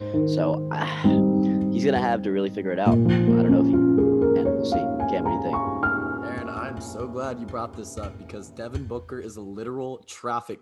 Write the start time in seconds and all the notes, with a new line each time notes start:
Already playing: G#2 C5
0.14 D#3
1.04 G3 C4 D#4
2.86 A#2
3.05 F3
3.27 A#3
3.49 C#4
3.73 F4
3.98 G#4
4.21 A#4
4.45 C#5
4.72 F5
5.00 G#5
5.26 A#5
5.53 C#6
5.83 F6